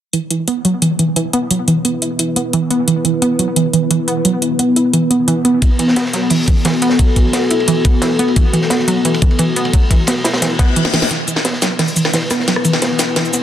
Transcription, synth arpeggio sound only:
0.13 E3
0.31 E3
0.48 B3
0.65 F#3
0.82 E3
0.99 E3
1.16 E3
1.33 B3
1.51 F#3
1.68 E3
1.85 B3
2.02 E4
2.19 E3
2.36 B3
2.54 E3
2.71 B3
2.88 E3
3.05 E3
3.22 B3
3.39 F#3
3.56 E3
3.73 E3
3.91 E3
4.08 B3
4.25 F#3
4.42 E3
4.59 B3
4.76 E4
4.93 E3
5.11 B3
5.28 E3
5.45 B3
5.62 E3
5.79 E3
5.96 B3
6.13 F#3
6.31 E3
6.48 E3
6.65 E3
6.82 B3
6.99 F#3
7.16 E3
7.34 B3
7.51 E4
7.68 E3
7.85 B3
8.02 E3
8.19 B3
8.36 E3
8.53 E3
8.71 B3
8.88 F#3
9.05 E3
9.22 E3
9.39 E3
9.56 B3
9.74 F#3
9.91 E3
10.08 B3
10.25 E4
10.42 E3
10.59 B3
10.76 E3
10.93 E3
11.11 E3
11.28 E3
11.45 B3
11.62 F#3
11.79 E3
11.96 E3
12.13 E3
12.31 B3
12.48 F#3
12.65 E3
12.82 B3
12.99 E4
13.16 E3
13.33 B3

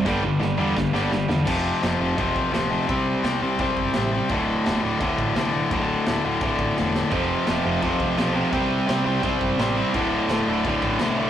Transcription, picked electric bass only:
0.06 G1
0.24 G1
0.41 G1
0.58 E2
0.77 G1
0.94 G1
1.11 G1
1.29 E2
1.47 F1
1.82 F1
2.00 F1
2.18 F1
2.36 C2
2.53 D1
2.89 C2
3.24 C2
3.42 C2
3.59 C2
3.77 G1
3.97 A1
4.30 D1
4.67 D1
4.84 D1
5.01 D1
5.18 A1
5.36 C2
5.71 D1
6.07 D1
6.25 D1
6.42 D1
6.59 A1
6.78 E1
7.12 F1
7.48 F1
7.65 F1
7.83 F1
8.00 C2
8.18 B1
8.52 C2
8.89 C2
9.06 C2
9.24 C2
9.41 G1
9.58 A1
9.94 D1
10.28 D1
10.47 D1
10.65 D1
10.83 A1
11.00 C2

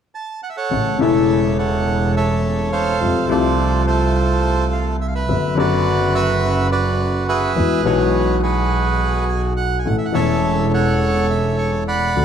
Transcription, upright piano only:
0.71 A1 A2 C#3 E3 A3 E4
0.98 E1 E2 C#3 E3 A3 E4
3.01 F2 C3 F3 A3 F4
3.27 C2 C3 F3 A3 F4
5.29 F#2 D3 F#3 B3 F#4
5.55 F#2 D3 F#3 B3
5.59 F#4
7.56 E2 E3 G#3 B3 F#4
7.83 B1 B2 E3 G#3 B3
7.87 F#4
9.85 A1 A2 E3 A3 C#4 A4
10.12 E1 E2 E3 A3 C#4 A4
12.16 D2 D3 F#3 A3 D4 A4

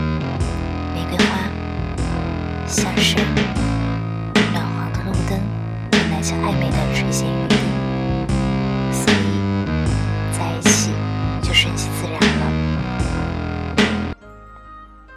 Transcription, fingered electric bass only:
Already playing: D#2
0.20 F1
0.40 E1
1.20 E1
1.98 E1
2.78 B1
2.97 E2
3.17 D2
3.36 B1
3.56 A1
4.36 A1
5.14 A1
5.92 E2
6.52 C2
6.71 C2
7.50 C2
8.29 C2
9.07 G2
9.66 D#2
9.86 G#1
10.64 G#1
11.43 G#1
12.20 D#2
12.78 B1
12.99 E1
13.77 E1

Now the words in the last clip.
玫瑰花、香水、暖黄的路灯，本来就暧昧的垂涎欲滴，所以在一起就顺其自然了。